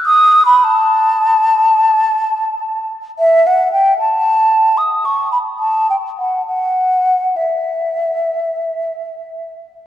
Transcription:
X:1
M:4/4
L:1/16
Q:1/4=74
K:Ador
V:1 name="Flute"
^d'2 b a12 z | (3e2 f2 g2 a4 (3^d'2 ^c'2 b2 (3a2 g2 f2 | f4 e8- e2 z2 |]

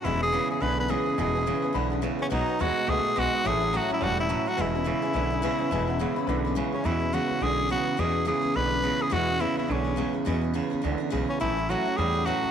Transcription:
X:1
M:4/4
L:1/8
Q:"Swing" 1/4=211
K:E
V:1 name="Upright piano"
[Beg] [Beg] [Beb] [Beg] [Beg] [Bg] [Beg] [Beg] | [Beg] [Beg] [Beg] [Beg] [Beb] [Bef] [Beg] [Bef] | [Bdf] [Bdg] [Bdf] [Bdf] [Bdf] [Bdf] [Bdg] [Bdf] | [cea] [cea] [ca] [cea] [cea] [ca] [cea] [cea] |
[Beg] [Bg] [Beg] [Beg] [Beg] [Beg] [Beg] [Beg] | [Beg] [Bef] [Bef] [Beb] [Beb] [Beb] [eg] [Beg] | z8 | z8 |
z8 | z8 | z8 |]
V:2 name="Tenor saxophone"
E G2 G B B G2 | G4 z3 C | D2 F2 G2 F2 | G2 F E F E2 F |
E8- | E6 z C | E2 F2 G2 F2 | G2 G2 B3 G |
F2 E E C3 z | z6 z C | E2 F2 G2 F2 |]
V:3 name="Steel-string acoustic guitar"
[E,G,B,CG] [B,CG] [E,G,B,CG] [B,CG] [G,B,CG] [B,CG] [E,G,B,CG] [B,CG] | [E,G,B,CG] [B,CG] [E,G,B,CG] [B,CG] [G,B,CG] [B,CG] [E,G,B,CG] [B,CG] | [B,,G,B,DF] [B,DF] [B,,G,B,DF] [B,DF] [G,B,DF] [B,DF] [B,,G,B,DF] [B,DF] | [A,,E,F,A,CF] [F,A,CF] [A,,E,F,A,CF] [F,A,CF] [F,A,CF] [F,A,CF] [A,,E,F,A,CF] [F,A,CF] |
[E,G,B,CG] [B,CG] [E,G,B,CG] [B,CG] [G,B,CG] [B,CG] [E,G,B,CG] [B,CG] | [E,G,B,CG] [B,CG] [E,G,B,CG] [B,CG] [G,B,CG] [B,CG] [E,G,B,CG] [B,CG] | [E,G,B,CG] [B,CG] [E,G,B,CG] [B,CG] [G,B,CG] [B,CG] [E,G,B,CG] [B,CG] | [E,G,B,CG] [B,CG] [E,G,B,CG] [B,CG] [G,B,CG] [B,CG] [E,G,B,CG] [B,G] |
[E,G,B,CG] [B,C] [E,G,B,CG] [B,CG] [G,B,CG] [B,CG] [E,G,B,CG] [B,CG] | [E,G,B,CG] [B,CG] [E,G,B,CG] [B,CG] [G,B,CG] [B,CG] [E,G,B,CG] [B,CG] | [A,,E,F,A,CF] [F,A,CF] [A,,E,F,A,CF] [F,A,CF] [F,A,F] [F,A,CF] [A,,E,F,A,CF] [F,A,CF] |]
V:4 name="Clean electric guitar" clef=bass
[E,,B,,]2 [E,,C,]2 [E,,=D,]2 [E,,C,]2 | [E,,B,,]2 [E,,C,]2 [E,,=D,]2 [E,,C,]2 | [B,,F,]2 [B,,G,]2 [B,,A,]2 [B,,G,]2 | [A,,E,]2 [A,,F,]2 [A,,=G,]2 [A,,F,]2 |
[E,,B,,]2 [E,,C,]2 [E,,=D,]2 [E,,C,]2 | [E,,B,,]2 [E,,C,]2 [E,,=D,]2 [E,,C,]2 | [E,,B,,]2 [E,,C,]2 [E,,=D,]2 [E,,C,]2 | [E,,B,,]2 [E,,C,]2 [E,,=D,]2 [E,,C,]2 |
[E,,B,,]2 [E,,C,]2 [E,,=D,]2 [E,,C,]2 | [E,,B,,]2 [E,,C,]2 [E,,=D,]2 [E,,C,]2 | [A,,E,]2 [A,,F,]2 [A,,=G,]2 [A,,F,]2 |]
V:5 name="Upright bass" clef=bass
E,,,3 z B,,,3 z | E,,,3 z B,,,3 z | B,,, z D,, z C,, z B,,, z | A,,,3 z E,,,3 z |
E,,,3 z B,,,3 z | E,,,3 z B,,,3 z | E,,3 z B,,,3 z | E,,3 z B,,,3 z |
E,,3 z B,,,3 z | E,,3 z C,, z B,,, z | A,,,3 z E,,3 z |]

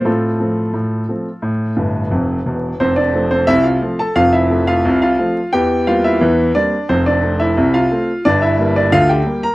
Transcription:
X:1
M:2/4
L:1/16
Q:1/4=88
K:F
V:1 name="Grand piano"
[CFA]8- | [CFA]4 z4 | [Cc] [Dd]2 [Cc] [Ee] [Ff]2 [Aa] | [Ff] [Ee]2 [Ff]2 [Ff]3 |
[Gg]2 [Ff] [Ee]3 [Dd]2 | [Cc] [Dd]2 [Ee]2 [Ff]3 | [Dd] [Ee]2 [Dd] [Ff] [Gg]2 [Bb] |]
V:2 name="Grand piano" clef=bass
A,,2 [F,A,C]2 A,,2 [F,A,C]2 | A,,2 [G,,,G,,]2 [F,,,F,,]2 [E,,,E,,]2 | [F,,,F,,]2 [F,A,C]2 [C,,C,]2 [F,A,C]2 | [F,,,F,,]2 [F,A,C]2 [C,,C,]2 [F,A,C]2 |
[E,,E,]2 [G,B,C]2 [E,,E,]2 [G,B,C]2 | [F,,,F,,]2 [A,C]2 [C,,C,]2 [A,C]2 | [G,,,G,,]2 [G,B,]2 [D,,D,]2 [G,B,]2 |]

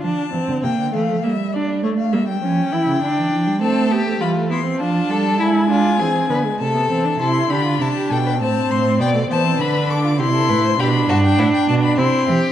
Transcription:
X:1
M:3/4
L:1/16
Q:1/4=100
K:Dm
V:1 name="Violin"
a4 g2 f2 e2 d2 | ^c f e g8- g | a4 =b2 c'2 a4 | ^g8 a4 |
[K:C] c'2 b2 a2 g2 a2 c'2 | g2 a2 b2 d'2 c'4 | b2 a g ^f g a b c'4 |]
V:2 name="Violin"
z12 | z12 | A2 G2 F2 E2 F2 A2 | E2 F2 ^G2 =B2 A4 |
[K:C] A2 G F E G A B c4 | d2 c2 B2 A F G A B c | G2 ^F2 E2 D2 E2 G2 |]
V:3 name="Viola"
D2 C2 B,2 A,2 B,2 D2 | A,2 B,2 ^C2 E2 D4 | C2 =B, A, G, A, B, C D4 | E2 D2 C2 =B, ^G, A, B, C D |
[K:C] E2 D6 C4 | B, A, B, C D4 E4 | D8 C4 |]
V:4 name="Cello" clef=bass
F,2 E, D, C, D, E, F, G,4 | A,2 G,2 F,2 E, ^C, D, E, F, G, | A,4 E,4 F,2 G,2 | ^G,4 E,2 D,2 C,2 E,2 |
[K:C] C,2 D,2 C,2 B,,2 A,,2 A,,2 | B,,2 E,2 D,4 C,2 A,,2 | B,,2 G,,2 A,,2 B,,2 C,2 E,2 |]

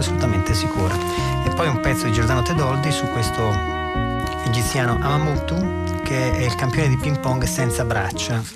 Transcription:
X:1
M:5/4
L:1/16
Q:1/4=108
K:Ebdor
V:1 name="Grand piano"
F4 E2 F2 E2 C2 E2 F4 E2 | D2 E4 E2 D2 E4 F2 G2 E2 | F4 E2 F2 E2 C2 E2 F4 E2 |]
V:2 name="Tenor saxophone"
E6 F6 E4 F2 G2- | G16 C2 D2 | E6 F2 E2 C4 B,4 A,2 |]
V:3 name="Upright bass" clef=bass
F,,3 F,,2 F,,3 C,,2 F,,3 F,2 E,,3 F,,2 | E,,3 E,,2 E,,3 B,,,2 E,,3 E,2 D,,3 E,,2 | F,,3 F,,2 F,,3 C,,2 F,,3 F,2 E,,3 F,,2 |]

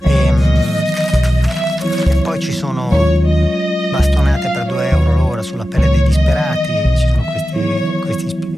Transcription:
X:1
M:4/4
L:1/16
Q:"Swing 16ths" 1/4=84
K:Dbdor
V:1 name="Violin section"
d2 e6 f2 d3 z3 | d2 e6 =f2 d3 z3 | d2 e6 f2 d3 z3 |]
V:2 name="Tine electric piano" clef=bass
[E,F,G,C]8- [E,F,G,C]2 [F,G,CF]6 | [G,A,DF=F]16 | [E,F,G,C]8- [E,F,G,C]2 [F,G,CF]6 |]
V:3 name="Fingered electric bass" clef=bass
D,,3 z3 C,,2 z3 D,, z4 | E,,3 z3 D,,2 z3 E,,2 z3 | D,,3 z3 C,,2 z8 |]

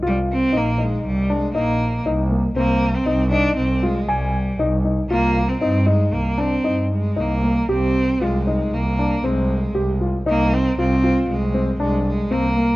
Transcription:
X:1
M:5/4
L:1/16
Q:1/4=117
K:Cm
V:1 name="Grand piano"
F4 E2 E4 D2 E4 E2 B,2 | C4 E2 E4 F2 a4 E2 E2 | F4 E2 E4 D2 E4 E2 B,2 | G4 F2 E4 D2 C4 G2 F2 |
E4 F2 F4 C2 D4 C2 B,2 |]
V:2 name="Cello"
G,2 C2 B,2 A,2 G,2 A,2 B,4 z4 | B,3 C3 D2 C2 A,2 G,4 z4 | B,3 C C2 A,2 B,2 C4 A,2 B,4 | C4 A,4 B,4 A,6 z2 |
B,2 C2 C4 A,4 A,2 A,2 B,4 |]
V:3 name="Double bass" clef=bass
C,,4 B,,,4 C,,4 B,,,4 C,,4 | C,,4 C,,4 C,,4 C,,4 C,,4 | C,,4 G,,4 C,,4 G,,4 C,,4 | C,,4 C,,4 C,,4 C,,4 C,,4 |
C,,4 C,,4 C,,4 C,,4 C,,4 |]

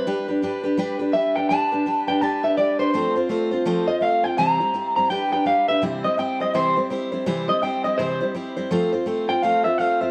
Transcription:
X:1
M:4/4
L:1/8
Q:"Swing" 1/4=166
K:C
V:1 name="Clean electric guitar"
B z4 z e g | a3 g a e d c- | c z4 _e f g | _b3 b g g f e |
z _e g e c z3 | z _e g e c z3 | z3 g f e f e |]
V:2 name="Steel-string acoustic guitar"
[G,DGB] [DGB] [G,DGB] [DGB] [G,DGB] [DGB] [G,DGB] [DGB] | [G,DGB] [DGB] [G,DGB] [DGB] [G,DGB] [DGB] [G,DGB] [DGB] | [F,A,CFc] [CFc] [A,CFc] [CFc] [F,A,CFc] [CFc] [A,CFc] [CFc] | [C,E,G,CEc] [G,CEc] [G,CEc] [G,CEc] [G,DGB] [DGB] [G,DGB] [DGB] |
[C,E,G,CEc] [G,CEc] [G,CEc] [G,CEc] [C,E,G,CEc] [G,CEc] [G,CEc] [G,CEc] | [C,E,G,CEc] [G,CEc] [G,CEc] [G,CEc] [C,E,G,CEc] [G,CEc] [G,CEc] [G,CEc] | [F,A,CFc] [CFc] [A,CFc] [CFc] [F,A,CFc] [CFc] [A,CFc] [CFc] |]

